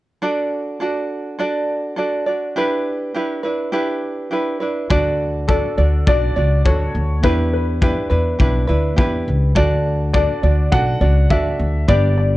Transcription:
0.22 D4 F#4 A4 D5
0.80 D4 F#4 A4 D5
1.39 D4 F#4 A4 D5
1.96 D4 F#4 A4 D5
2.27 D4 F#4 D5
2.56 D4 E4 G4 B4
3.15 D4 E4 G4 B4
3.43 D4 E4 B4
3.72 D4 E4 G4 B4
4.31 D4 E4 G4 B4
4.60 D4 E4 B4
4.90 D2 D4 F#4 A4 D5, kick
5.48 D4 F#4 A4 D5, kick
5.78 D2 D4 F#4 D5
6.07 B1 D4 F#4 A4 D5, kick
6.36 C#2 D4 F#4 D5
6.65 D2 D4 F#4 A4 C#5, kick
6.95 D2
7.23 E2 D4 E4 G4 B4, kick
7.53 B4
7.81 D4 E4 G4 B4, kick
8.10 E2 D4 E4 B4
8.39 B1 D4 E4 G4 B4, kick
8.68 D2 D4 E4 B4
8.96 E2 D4 E4 G4 B4, kick
9.28 C#2
9.55 D2 D4 F#4 A4 D5, kick
10.14 D4 F#4 A4 D5, kick
10.43 D2 D4 F#4 D5
10.72 B1 D4 F#4 A4 D5 F#5, kick
11.01 C#2 D4 F#4 D5
11.30 D2 D4 F#4 A4 D5 E5, kick
11.59 D2
11.88 G1 D4 G4 B4 D5, kick
12.18 D5

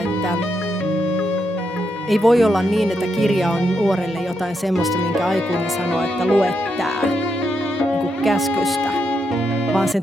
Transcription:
0.04 G#2 F#3 G#4 B4
0.23 F#5
0.42 D#5
0.61 G#4
0.80 D#3 C#5 D#5
1.19 G#4
1.38 B4
1.57 F3 B4 F#5
1.76 G#4
1.96 D#3 B4
2.16 D#5
2.36 F#2 F#3 F#4 A#4
2.56 F#5
2.76 C#5
2.97 F#4
3.17 C#3 C#5
3.56 F#4
3.77 A#4
3.97 F#5
4.17 F#4
4.37 A#4
4.56 C#5
4.75 G#2 B3 G#4 B4
4.95 B4
5.14 D#4 C#5 G#5
5.34 B4
5.53 F4 G#4 D#5
5.91 B3 F#4 B4
6.10 D#5
6.28 G#4 B4 D#5
6.47 G#5
6.65 D#4 F#4 G#5
7.03 G#2 C#4 F4 C#5
7.23 F4
7.41 D#4 F4 C#5
7.61 F4
7.80 C#4 C#5 F5
8.18 C#4 F4 G#4
8.37 G#4
8.56 C#4 C#5
8.74 C#5
8.93 F4 C#5
9.30 A#2 F4 A#4
9.51 C#5
9.68 F4 D#5 A#5
9.87 C#5

